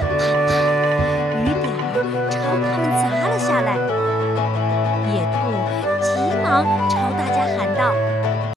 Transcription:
0.01 A2 D3 B3 F#4 D5, bodhran
0.10 D3 B3 F#4, bodhran
0.18 A2 D3 B3 F#4, bodhran
0.33 A2 D3 B3 F#4, bodhran
0.49 A2 D3 B3 F#4, bodhran
0.58 D3 B3 F#4, bodhran
0.66 A2 D3 B3 F#4, bodhran
0.82 A2 D3 B3 F#4, bodhran
0.92 bodhran
0.98 A2 D3 B3 F#4, bodhran
1.06 D3 B3 F#4
1.15 A2 D3 B3 F#4, bodhran
1.30 A2 D3 B3 F#4, bodhran
1.39 bodhran
1.45 A2 D3 B3 F#4, bodhran
1.55 D3 B3 F#4, bodhran
1.64 A2 D3 B3 F#4, bodhran
1.79 A2 D3 B3 F#4, bodhran
1.94 B2 D3 B3 F#4 B4
2.03 D3 B3 F#4
2.12 B2 D3 B3 F#4 B4
2.27 B2 D3 B3 F#4 D5
2.43 B2 D3 B3 F#4 C#5
2.52 D3 B3 F#4
2.61 B2 D3 B3 F#4 D5
2.76 B2 D3 B3 F#4 E5
2.91 B2 D3 B3 F#4 F#5
3.01 D3 B3 F#4
3.10 B2 D3 B3 F#4 E5
3.24 B2 D3 B3 F#4 D5
3.39 B2 D3 B3 F#4 D5
3.48 D3 B3 F#4
3.57 B2 D3 B3 F#4 C#5
3.72 B2 D3 B3 F#4 B4
3.88 A2 E3 C#4 E4 A4
3.96 E3 C#4 E4
4.04 A2 E3 C#4 E4
4.20 A2 E3 C#4 E4
4.35 A2 E3 C#4 E4
4.45 E3 C#4 E4
4.53 A2 E3 C#4 E4
4.69 A2 E3 C#4 E4
4.84 A2 E3 C#4 E4
4.93 E3 C#4 E4
5.02 A2 E3 C#4 E4
5.17 A2 E3 C#4 E4
5.33 A2 E3 C#4 E4
5.41 E3 C#4 E4
5.50 A2 E3 C#4 E4
5.66 A2 E3 C#4 E4
5.81 G2 D3 B3 D4 D5
5.89 D3 B3 D4
5.98 G2 D3 B3 D4 D5
6.14 G2 D3 B3 D4 F#5
6.29 G2 D3 B3 D4 E5
6.38 D3 B3 D4
6.47 G2 D3 B3 D4 F#5
6.62 G2 D3 B3 D4 A5
6.77 G2 D3 B3 D4 B5
6.86 D3 B3 D4
6.95 G2 D3 B3 D4 G5
7.11 G2 D3 B3 D4 F#5
7.26 G2 D3 B3 D4 F#5
7.35 D3 B3 D4
7.44 G2 D3 B3 D4 E5
7.59 G2 D3 B3 D4 D5
7.74 A2 D3 A3 E4 C#5
7.83 D3 A3 E4
7.92 A2 D3 A3 E4
8.07 A2 D3 A3 E4
8.23 A2 D3 A3 E4
8.32 D3 A3 E4
8.41 A2 D3 A3 E4

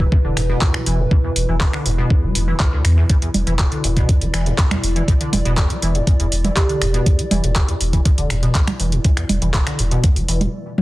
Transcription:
Already playing: B2 E3 E4 B4
0.12 E2, kick
0.25 E1 D3
0.37 E1 F2, finger snap, open hi-hat
0.50 B2
0.61 E2, kick, clap
0.74 G3, finger snap
0.86 E1 E3, open hi-hat
0.99 A2
1.11 E2, kick
1.24 E2
1.36 E1, open hi-hat
1.48 E1 E3
1.61 E2, kick, clap
1.73 D3, finger snap
1.86 E1 F2, open hi-hat
1.98 B2
2.10 E2, kick
2.23 E1 G3
2.35 E1 E2, open hi-hat
2.48 E3
2.60 E2, kick, clap
2.73 D2
2.85 E2, finger snap, open hi-hat
2.97 E2
3.10 E2 D5, kick, closed hi-hat
3.22 E2, closed hi-hat
3.34 E1, open hi-hat, low conga
3.47 E1 E3, closed hi-hat
3.59 E2, kick, clap, closed hi-hat
3.72 D3, closed hi-hat
3.84 E1 F2, open hi-hat
3.97 B2, kick, closed hi-hat
4.09 E2, kick, closed hi-hat
4.21 E1 G3, closed hi-hat
4.34 E1 E3, finger snap, open hi-hat
4.46 A2, closed hi-hat
4.58 E2, kick, clap, closed hi-hat
4.71 E2, finger snap, closed hi-hat, low conga
4.83 E1, open hi-hat
4.96 E3, closed hi-hat
5.08 E2, kick, closed hi-hat
5.21 D3, closed hi-hat
5.33 E1 F2, open hi-hat, low conga
5.45 E1 B2, closed hi-hat
5.57 E2, kick, clap, closed hi-hat
5.70 G3, closed hi-hat
5.82 E1 E3, open hi-hat
5.95 A2, closed hi-hat
6.07 E2, kick, closed hi-hat
6.20 E1 E2, closed hi-hat
6.32 E1, open hi-hat
6.45 E3, closed hi-hat, low conga
6.57 E2 G4, kick, clap, closed hi-hat
6.69 D3, closed hi-hat
6.81 E1 F2, finger snap, open hi-hat
6.94 B2, closed hi-hat
7.06 E2, kick, closed hi-hat
7.19 G3, closed hi-hat
7.31 E1 E3, open hi-hat, low conga
7.44 E1 A2, closed hi-hat
7.56 E2, kick, clap, closed hi-hat
7.68 E2, closed hi-hat
7.81 E1, open hi-hat
7.93 E3, kick, closed hi-hat
8.05 E2, kick, closed hi-hat
8.18 E1 D3, closed hi-hat
8.30 E1 F2, finger snap, open hi-hat
8.43 B2, closed hi-hat
8.55 E2, kick, clap, closed hi-hat
8.67 G3, finger snap, closed hi-hat, low conga
8.80 E1 E3, open hi-hat
8.92 A2, closed hi-hat
9.04 E2, kick, closed hi-hat
9.17 E2, finger snap, closed hi-hat
9.29 E1, open hi-hat, low conga
9.42 E1 E3, closed hi-hat
9.54 E2, kick, clap, closed hi-hat
9.67 D3, finger snap, closed hi-hat
9.79 E1 F2, open hi-hat
9.91 B2, closed hi-hat
10.04 E2, kick, closed hi-hat
10.16 E1 G3, open hi-hat
10.28 E1 E3, open hi-hat
10.41 A2, closed hi-hat, low conga
10.78 high tom

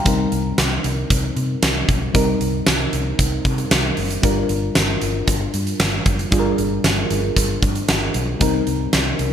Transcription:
0.05 C2 G3 C4 D#4 A#4, kick, closed hi-hat
0.32 C2, closed hi-hat
0.58 C2, snare, closed hi-hat, tambourine
0.84 C2, closed hi-hat
1.10 C2, kick, closed hi-hat
1.36 C3, closed hi-hat
1.62 C2, snare, closed hi-hat, tambourine
1.89 B1, kick, closed hi-hat
2.13 C2 G3 C4 D#4 A#4, kick, closed hi-hat
2.40 C2, closed hi-hat
2.67 C2, snare, closed hi-hat, tambourine
2.93 C2, closed hi-hat
3.19 C2, kick, closed hi-hat
3.45 C3, kick, closed hi-hat
3.58 closed hi-hat
3.71 C2, snare, closed hi-hat, tambourine
3.97 F#1, open hi-hat
4.10 closed hi-hat
4.22 G1 G3 D4 F4 A#4, kick, closed hi-hat
4.49 G1, closed hi-hat
4.75 G1, snare, closed hi-hat, tambourine
5.02 G1, closed hi-hat
5.28 G1, kick, closed hi-hat
5.54 G2, closed hi-hat
5.67 closed hi-hat
5.80 G1, snare, closed hi-hat, tambourine
6.06 F#1, kick, closed hi-hat
6.19 closed hi-hat
6.31 G1 G3 D4 F4 G#4, kick, closed hi-hat
6.39 A#4
6.58 G1, closed hi-hat
6.84 G1, snare, closed hi-hat, tambourine
7.10 G1, closed hi-hat
7.36 G1, kick, closed hi-hat
7.62 G2, kick, closed hi-hat
7.75 closed hi-hat
7.88 G1, snare, closed hi-hat, tambourine
8.14 B1, closed hi-hat
8.40 C2 G3 C4 D#4 A#4, kick, closed hi-hat
8.67 C2, closed hi-hat
8.93 C2, snare, closed hi-hat, tambourine
9.19 C2, closed hi-hat

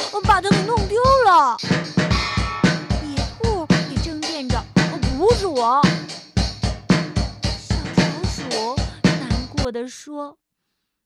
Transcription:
0.23 kick, closed hi-hat, tambourine
0.51 snare, closed hi-hat, tambourine
0.77 kick, closed hi-hat, tambourine
1.04 kick, tambourine
1.31 tambourine
1.58 tambourine
1.71 snare
1.84 tambourine
1.97 snare
2.11 kick, crash, tambourine
2.36 kick, closed hi-hat, tambourine
2.64 snare, closed hi-hat, tambourine
2.90 kick, closed hi-hat, tambourine
3.17 kick, closed hi-hat, tambourine
3.44 kick, closed hi-hat, tambourine
3.70 snare, closed hi-hat, tambourine
3.96 kick, closed hi-hat, tambourine
4.23 closed hi-hat, tambourine
4.49 kick, closed hi-hat, tambourine
4.76 snare, closed hi-hat, tambourine
5.02 kick, closed hi-hat, tambourine
5.29 kick, closed hi-hat, tambourine
5.56 closed hi-hat, tambourine
5.83 snare, closed hi-hat, tambourine
6.09 closed hi-hat, tambourine
6.37 kick, closed hi-hat, tambourine
6.62 kick, closed hi-hat, tambourine
6.89 snare, closed hi-hat, tambourine
7.16 kick, closed hi-hat, tambourine
7.43 kick, closed hi-hat, tambourine
7.70 kick, closed hi-hat, tambourine
7.84 snare
7.97 snare, closed hi-hat, tambourine
8.23 kick, closed hi-hat, tambourine
8.38 snare
8.51 closed hi-hat, tambourine
8.76 kick, closed hi-hat, tambourine
9.04 snare, closed hi-hat, tambourine
9.30 kick, closed hi-hat, tambourine
9.57 kick, closed hi-hat, tambourine

